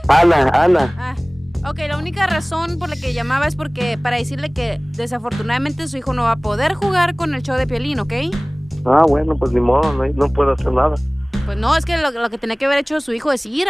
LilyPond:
<<
  \new Staff \with { instrumentName = "Picked electric bass" } { \clef bass \time 4/4 \key f \lydian \tempo 4 = 80 f,,8 f,,8 f,,8 f,,8 f,,8 f,,8 f,,8 f,,8 | g,,8 g,,8 g,,8 g,,8 g,,4 g,,4 | g,,8 g,,8 g,,8 g,,8 g,,8 g,,8 g,,8 g,,8 | c,8 c,8 c,8 c,8 c,4 c,4 | }
  \new DrumStaff \with { instrumentName = "Drums" } \drummode { \time 4/4 <hho bd>8 <hho bd>8 <hho sn>8 <hho bd>8 <hho bd>8 hho8 <hho sn>8 hho8 | <hho bd>8 <hho bd>8 <hho sn>8 hho8 <hho bd>8 hho8 <hho sn>8 hho8 | <hho bd>8 <hho bd>8 <hho sn>8 hho8 <hho bd>8 hho8 <hho sn>8 hho8 | <hho bd>8 <hho bd>8 <hho sn>8 hho8 <hho bd>8 hho8 <hho sn>8 hho8 | }
>>